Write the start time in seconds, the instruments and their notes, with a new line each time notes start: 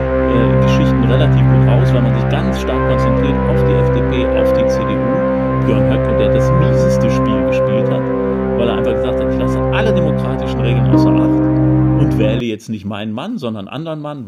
Already playing: synth drone C2 C3, kettle gongs F3
0.11 soft synth lead C5
2.65 soft synth lead C5
3.17 soft synth lead B4
4.18 soft synth lead C5
6.25 soft synth lead C5
7.81 soft synth lead B4
8.32 soft synth lead C5
10.93 kettle gongs D#4